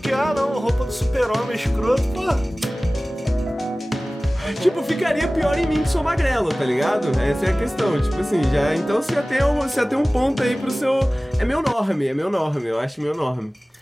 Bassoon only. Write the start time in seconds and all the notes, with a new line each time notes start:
0.04 F#2
0.37 C3
0.69 B2
1.22 C#3
1.33 C#3
1.98 F#2
2.51 A2
2.62 A2
2.94 C3
3.27 B2
3.80 C#3
3.92 C#3
4.56 E3
5.20 C#3
5.52 D3
5.85 C#3
6.38 D#3
6.49 D#3
6.82 E3
7.14 C#3
7.79 B2
8.11 D3
8.43 C#3
8.96 B2
9.07 B2
9.73 G#2
10.37 F#2
10.69 C3
11.02 B2
11.54 G#2
11.66 G#2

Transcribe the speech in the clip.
que, ah não, roupa do super-homem é escroto, pô. Tá tipo, ficaria pior em mim que sou magrelo, tá ligado? Essa é a questão. Tipo assim, já. Então você já tem, você já tem um ponto aí pro seu. É meu norme, é meu norme, eu acho meu norme